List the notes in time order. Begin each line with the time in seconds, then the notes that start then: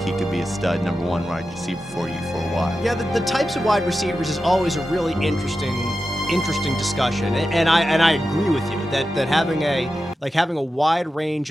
Already playing: G1 G2 G3 D4 G4 A#4 D5 F5 G5
0.02 G2
0.54 G3
1.03 F1 F2 G3 F4 G4 C5 F5 G#5
1.57 F3
2.06 F3
2.57 F2
3.08 F2 G3 F4 G5
3.61 F3
4.11 F2 F5
4.63 F3
5.14 G1 G2 G3 F4 G4 A#4 D5 F5 A#5 C6
5.18 G1
5.68 G3
6.19 G3
6.71 G2
7.20 G2 G3 F4 A#5
7.73 G3
8.25 G2
8.77 G3
9.25 F1 F2 G3 F4 C5 G#5
9.81 F3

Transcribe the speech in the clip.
he could be a stud number one wide receiver for you for a while. Yeah, the, the types of wide receivers is always a really interesting interesting discussion, and, I and I agree with you that that having a like having a wide range